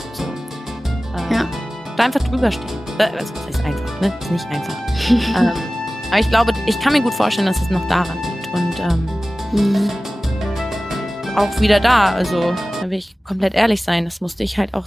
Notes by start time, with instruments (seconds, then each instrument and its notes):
Already playing: nylon-string guitar A2 A3 C4 F4
0.00 cavaquinho A4 C5 D5, pandeiro, shaker, surdo
0.18 nylon-string guitar D3 A3 C4 F4, cavaquinho F4 A4 C5 D5, pandeiro, shaker, surdo
0.36 pandeiro, shaker
0.50 cavaquinho F4 A4 C5 D5, pandeiro, shaker
0.66 nylon-string guitar A3 C4 F4, cavaquinho F4 A4 C5 D5, pandeiro, shaker, surdo
0.85 nylon-string guitar A2, accordion F5, pandeiro, shaker, surdo
1.03 cavaquinho A4 C5 D5, pandeiro, shaker
1.18 nylon-string guitar A3 C4 F4, cavaquinho F4 A4 C5 D5, accordion G5, pandeiro, shaker
1.33 cavaquinho A4 C5 D5, accordion A5, pandeiro, shaker, surdo
1.52 nylon-string guitar E3 G#3 D4 F4, cavaquinho D4 G#4 B4 E5, accordion B5, pandeiro, shaker, surdo
1.70 accordion B5, pandeiro, shaker
1.85 nylon-string guitar G#3 D4 F4, cavaquinho D4 G#4 B4 E5, pandeiro
2.01 cavaquinho G#4 B4 E5, pandeiro, shaker
2.20 nylon-string guitar B2, pandeiro, shaker, surdo
2.37 nylon-string guitar G#3 D4 F4, cavaquinho G#4 B4 E5, pandeiro, shaker, surdo
2.52 cavaquinho D4 G#4 B4 E5, pandeiro, shaker
2.67 nylon-string guitar G#3 D4 F4, cavaquinho G#4 B4 E5, pandeiro, shaker, surdo
2.86 nylon-string guitar E3 G#3 D4 F4, cavaquinho D4 G#4 B4 E5, pandeiro, shaker, surdo
3.05 pandeiro, shaker
3.18 nylon-string guitar G#3 D4 F4, cavaquinho D4 G#4 B4 E5, pandeiro, shaker
3.35 cavaquinho D4 G#4 B4 E5, pandeiro, shaker, surdo
3.54 nylon-string guitar B2, accordion B4, pandeiro, shaker, surdo
3.70 nylon-string guitar G#3 D4 F4, cavaquinho G#4 B4 E5, pandeiro, shaker
3.85 cavaquinho D4 G#4 B4 E5, accordion D5, pandeiro, shaker, surdo
4.02 cavaquinho G#4 B4 E5, accordion E5, pandeiro, shaker, surdo
4.20 nylon-string guitar A2 G3 C4 E4, cavaquinho G4 C5 E5 A5, pandeiro, shaker, surdo
4.38 accordion G5, pandeiro, shaker
4.53 nylon-string guitar G3 C4 E4, cavaquinho G4 C5 E5 A5, accordion G5, pandeiro, shaker
4.69 cavaquinho C5 E5 A5, pandeiro, shaker
4.88 nylon-string guitar E3, pandeiro, shaker, surdo
5.05 nylon-string guitar G3 C4 E4, cavaquinho C5 E5 A5, pandeiro, shaker, surdo
5.19 cavaquinho G4 C5 E5 A5, accordion A5, pandeiro
5.36 cavaquinho C5 E5 A5, pandeiro, shaker, surdo
5.55 nylon-string guitar A2 G3 C4 E4, cavaquinho G4 C5 E5 A5, pandeiro, shaker, surdo
5.73 pandeiro, shaker
5.87 cavaquinho G4 C5 E5 A5, pandeiro
6.03 nylon-string guitar G3 C4 E4, cavaquinho G4 C5 E5 A5, pandeiro, shaker, surdo
6.22 nylon-string guitar E3, pandeiro, shaker, surdo
6.39 cavaquinho C5 E5 A5, pandeiro, shaker
6.54 nylon-string guitar G3 C4 E4, cavaquinho G4 C5 E5 A5, pandeiro
6.70 cavaquinho C5 E5 A5, pandeiro, shaker, surdo
6.89 nylon-string guitar A2 G3 C4 E4, cavaquinho G4 C5 E5 A5, pandeiro, shaker, surdo
7.07 pandeiro, shaker
7.21 nylon-string guitar G3 C4 E4, cavaquinho G4 C5 E5 A5, pandeiro
7.37 cavaquinho C5 E5 A5, pandeiro, shaker
7.56 nylon-string guitar E3, pandeiro, shaker, surdo
7.73 nylon-string guitar G3 C4 E4, cavaquinho C5 E5 A5, pandeiro, shaker, surdo
7.89 cavaquinho G4 C5 E5 A5, pandeiro, shaker
8.04 cavaquinho C5 E5 A5, pandeiro, shaker, surdo
8.23 nylon-string guitar A2 G3 C4 E4, cavaquinho G4 C5 E5 A5, pandeiro, shaker, surdo
8.41 pandeiro, shaker
8.55 nylon-string guitar G3 C4 E4, cavaquinho G4 C5 E5 A5, pandeiro, shaker
8.71 cavaquinho G4 C5 E5 A5, pandeiro, shaker, surdo
8.90 nylon-string guitar E3, pandeiro, shaker, surdo
9.07 nylon-string guitar G3 C4 E4, cavaquinho C5 E5 A5, pandeiro, shaker
9.22 cavaquinho G4 C5 E5 A5, pandeiro, shaker, surdo
9.38 nylon-string guitar G3 A3 E4, cavaquinho C5 E5 A5, pandeiro, shaker, surdo
9.57 nylon-string guitar C3, cavaquinho E4 A4 C5 E5, pandeiro, shaker, surdo
9.74 pandeiro, tamborim, shaker
9.89 nylon-string guitar G3 A3 E4, cavaquinho E4 A4 C5 E5, pandeiro, tamborim, shaker
10.05 cavaquinho A4 C5 E5, pandeiro, shaker
10.24 nylon-string guitar G2, accordion C5, pandeiro, shaker, surdo
10.41 nylon-string guitar G3 A3 E4, cavaquinho A4 C5 E5, accordion D5, pandeiro, tamborim, shaker, surdo
10.55 cavaquinho E4 A4 C5 E5, accordion E5, pandeiro, shaker
10.71 cavaquinho A4 C5 E5, pandeiro, tamborim, shaker, surdo
10.89 nylon-string guitar C3 G3 A3 E4, cavaquinho E4 A4 C5 E5, pandeiro, tamborim, shaker, surdo
11.08 pandeiro, shaker
11.22 nylon-string guitar G3 A3 E4, cavaquinho E4 A4 C5 E5, accordion G5, pandeiro
11.38 cavaquinho E4 A4 C5 E5, pandeiro, tamborim, shaker, surdo
11.57 nylon-string guitar G2, pandeiro, shaker, surdo
11.74 nylon-string guitar G3 A3 E4, cavaquinho A4 C5 E5, pandeiro, tamborim, shaker
11.90 cavaquinho E4 A4 C5 E5, accordion E5, pandeiro, tamborim, shaker
12.06 nylon-string guitar F#3 A3 D#4, cavaquinho A4 C5 E5, pandeiro, shaker, surdo
12.24 nylon-string guitar B2, cavaquinho D#4 A4 B4 D#5, accordion D#5, pandeiro, shaker, surdo
12.42 nylon-string guitar F#3 A3 D#4, pandeiro, tamborim, shaker
12.57 cavaquinho D#4 A4 B4 D#5, pandeiro, tamborim, shaker
12.73 cavaquinho A4 B4 D#5, pandeiro, shaker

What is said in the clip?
So. Ähm, ja da einfach drüber stehen. Also was heißt einfach, ne? Ist nicht einfach. ähm, aber ich glaube, ich kann mir gut vorstellen, dass es noch daran liegt. Und ähm, mhm. auch wieder da, also da will ich komplett ehrlich sein, das musste ich halt auch